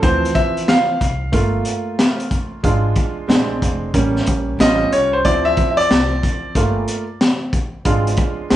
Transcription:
0.02 upright bass D2, grand piano E3 F3 C4 C5, kick, closed hi-hat
0.25 closed hi-hat
0.35 grand piano E5, kick, closed hi-hat
0.57 closed hi-hat
0.68 grand piano F5, snare, closed hi-hat
1.01 upright bass C2, kick, closed hi-hat
1.32 upright bass G1, grand piano A3 A#3 F4, kick, closed hi-hat
1.65 closed hi-hat
1.99 snare, closed hi-hat
2.20 closed hi-hat
2.31 kick, closed hi-hat
2.63 upright bass G#1, grand piano G#3 D4 F4, kick, closed hi-hat
2.96 kick, closed hi-hat
3.28 upright bass A#1, grand piano G#3 C4 D4, snare, closed hi-hat
3.62 upright bass F1, kick, closed hi-hat
3.94 upright bass A1, grand piano G3 A#3 C#4, kick, closed hi-hat
4.16 snare
4.27 upright bass A#1, kick, closed hi-hat
4.59 upright bass A1, grand piano G3 C#4 F4 D#5, snare, closed hi-hat
4.92 upright bass C2, grand piano C#5, closed hi-hat
5.13 grand piano C5
5.25 upright bass D2, grand piano F3 C4 E4 D5, kick, closed hi-hat
5.45 grand piano E5
5.57 kick, closed hi-hat
5.71 grand piano E5
5.77 grand piano D5, closed hi-hat
5.91 upright bass C2, snare, closed hi-hat
6.23 kick, closed hi-hat
6.55 upright bass G1, grand piano A3 A#3 F4, kick, closed hi-hat
6.88 closed hi-hat
7.21 snare, closed hi-hat
7.53 kick, closed hi-hat
7.85 upright bass G#1, grand piano G#3 D4 F4, kick, closed hi-hat
8.07 closed hi-hat
8.17 kick, closed hi-hat
8.50 upright bass A#1, grand piano G#3 C4 D4, snare, closed hi-hat

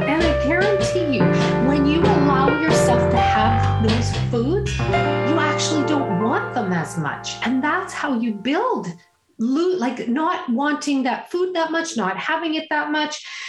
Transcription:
Already playing: upright bass D2
0.01 grand piano D#5
0.19 upright bass C2, grand piano D5, snare, hi-hat pedal
0.60 grand piano D5, snare
0.79 upright bass A#1, brush sweep, snare
1.20 grand piano D3 F3 G3 D4
1.39 upright bass D2, snare, hi-hat pedal
2.02 upright bass F2, grand piano D3 F3 G3 C4, brush sweep, snare
2.25 upright bass D2
2.46 upright bass A#1, grand piano A#4
2.68 upright bass F1, grand piano D3 F3 G3 A#3 D5, snare, hi-hat pedal
3.16 grand piano G5, kick, crash
3.37 upright bass G1
3.63 floor tom
3.88 snare
4.12 upright bass C2, snare, hi-hat pedal
4.66 kick, crash
4.79 grand piano A#2
4.88 upright bass A#1, grand piano G3
4.92 grand piano C4 F5, kick, crash
5.05 grand piano D4
5.76 grand piano F4
5.83 grand piano A4
5.91 grand piano C5
6.00 grand piano F5
6.10 grand piano A5
6.21 grand piano C6
6.33 grand piano F6

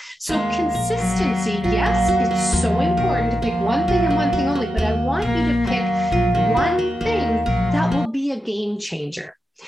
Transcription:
0.29 upright bass D#2, cello G#3, qanun A#3
0.74 upright bass A#1, qanun A#4
0.96 cello F#3
1.18 upright bass D#2, qanun A#3
1.63 upright bass A#1, cello F#3, qanun F4
1.86 qanun A#3
2.07 upright bass D#2, qanun F#4
2.30 cello F#3, qanun A#3
2.52 upright bass D#2, cello F3, qanun A#3
2.97 upright bass A#1, cello D#3, qanun A#4
3.42 upright bass D#2, cello F3, qanun A#3
3.66 cello F#3
3.88 upright bass A#1, qanun F4
4.10 qanun A#3
4.32 upright bass D#2, qanun F#4
4.55 qanun A#3
4.77 upright bass D#2, qanun A#3
5.22 upright bass A#1, cello A#3, qanun A#4
5.67 upright bass D#2, cello F#3, qanun A#3
6.11 upright bass A#1, cello F#3, qanun F4
6.34 cello D#3, qanun A#3
6.56 upright bass D#2, qanun F#4
6.79 qanun A#3
7.01 upright bass D#2, cello D#3, qanun A#3
7.46 upright bass A#1, cello F#3, qanun A#4
7.69 cello F3
7.91 upright bass D#2, qanun A#3

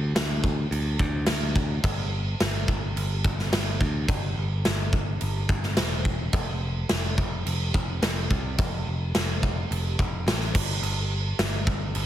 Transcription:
Already playing: picked electric bass D2
0.15 picked electric bass D2, snare, crash
0.44 kick
0.71 picked electric bass D2, crash
0.99 picked electric bass D2, kick
1.26 picked electric bass D2, snare, crash
1.56 kick
1.84 picked electric bass G1, kick, crash
2.40 picked electric bass G1, snare, crash
2.68 picked electric bass G1, kick
2.96 picked electric bass G1, crash
3.24 picked electric bass G1, kick
3.39 snare
3.52 picked electric bass G1, snare, crash
3.81 picked electric bass D2, kick
4.08 picked electric bass G1, kick, crash
4.37 picked electric bass G1
4.65 picked electric bass G1, snare, crash
4.93 kick
5.21 picked electric bass G1, crash
5.49 picked electric bass G1, kick
5.63 snare
5.77 picked electric bass E1, snare, crash
6.05 kick
6.33 picked electric bass F1, kick, crash
6.89 picked electric bass F1, snare, crash
7.18 picked electric bass F1, kick
7.46 picked electric bass F1, crash
7.74 picked electric bass F1, kick
8.02 picked electric bass F1, snare, crash
8.30 picked electric bass C2, kick
8.58 picked electric bass F1, kick, crash
8.87 picked electric bass F1
9.15 picked electric bass F1, snare, crash
9.43 kick
9.71 picked electric bass F1, crash
9.99 picked electric bass F1, kick
10.27 picked electric bass A1, snare, crash
10.41 snare
10.55 picked electric bass G1, kick, crash
10.82 picked electric bass G1, crash
11.39 picked electric bass G1, snare, crash
11.67 picked electric bass G1, kick
11.95 picked electric bass G1, crash

